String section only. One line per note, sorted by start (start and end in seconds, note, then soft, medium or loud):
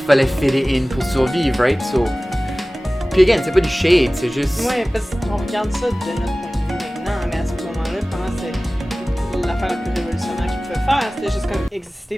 0.00 0.99 D#3 medium
0.00 0.99 D#4 medium
0.00 0.99 C#5 medium
1.01 5.18 F#3 medium
1.01 3.10 C#4 medium
1.01 3.10 A#4 medium
3.12 5.20 D#4 medium
3.12 5.20 C#5 medium
5.22 11.50 A#3 medium
5.22 7.31 C#4 medium
5.22 7.31 A#4 medium
7.33 9.41 D#4 medium
7.33 9.41 C#5 medium
9.43 11.52 C#4 medium
9.43 11.52 A#4 medium
11.54 11.68 F#3 medium
11.54 11.68 D#4 medium
11.54 11.68 C#5 medium
11.54 11.68 D#5 medium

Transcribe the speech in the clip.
fallait fitter in pour survivre right? So puis again c'est pas du shade c'est juste Ouais, parce qu'on regarde ça de notre point de vue maintenant, mais à ce moment-là, probablement c'était l'affaire la plus révolutionnaire qu'ils pouvaient faire, c'était juste comme exister